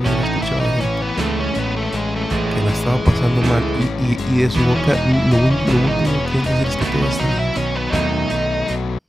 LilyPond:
<<
  \new Staff \with { instrumentName = "Lead electric guitar" } { \time 6/8 \key a \lydian \tempo 4. = 53 cis'16 dis'16 e'16 dis'16 cis'16 b16 a16 cis'16 b16 a16 gis16 a16 | gis2 r4 | b16 cis'16 dis'16 e'16 dis'16 cis'16 b16 dis'16 cis'16 b16 dis'16 cis'16 | b16 cis'16 dis'16 e'16 cis'16 b16 dis'4 r8 | }
  \new Staff \with { instrumentName = "Overdriven electric guitar" } { \clef bass \time 6/8 \key a \lydian a,8 e8 e8 gis8 cis'8 gis8 | a,8 e8 e8 gis8 cis'8 gis8 | e8 gis8 e8 gis8 b8 gis8 | b,8 fis8 b,8 fis8 a8 fis8 | }
  \new Staff \with { instrumentName = "Clean electric guitar" } { \clef bass \time 6/8 \key a \lydian <a, e a>8 <a, e>8 <a, e>8 <a, e a>8 <a, e>8 r8 | <a, e a>8 <a, e>8 <a, e>8 <a, e a>8 <a, e>8 r8 | <e, b, dis>8 <e, b,>8 <e, b,>8 <e, b, dis>8 <e, b,>8 r8 | <b, dis a>8 <b, dis>8 <b, dis>8 <b, dis a>8 <b, dis>8 r8 | }
  \new Staff \with { instrumentName = "Picked electric bass" } { \clef bass \time 6/8 \key a \lydian a,,8 a,,8 a,,8 cis,8 a,,8 a,,8 | a,,8 a,,8 a,,8 cis,8 a,,8 fis,,8 | e,,8 e,,8 e,,8 gis,,8 e,,8 e,,8 | b,,8 b,,8 b,,8 dis,8 b,,8 b,,8 | }
  \new DrumStaff \with { instrumentName = "Drums" } \drummode { \time 6/8 <hh bd>8 hh8 hh8 <hh sn>8 hh8 hh8 | <hh bd>8 hh8 hh8 <hh sn>8 hh8 hh8 | <hh bd>8 hh8 hh8 <hh sn>8 hh8 hh8 | <hh bd>8 hh8 hh8 <hh bd sn>8 hh8 hh8 | }
>>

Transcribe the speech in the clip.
veces la he escuchado de gente que la estaba pasando mal y, de su boca lo, lo, último que quieren decir es que todo está bien.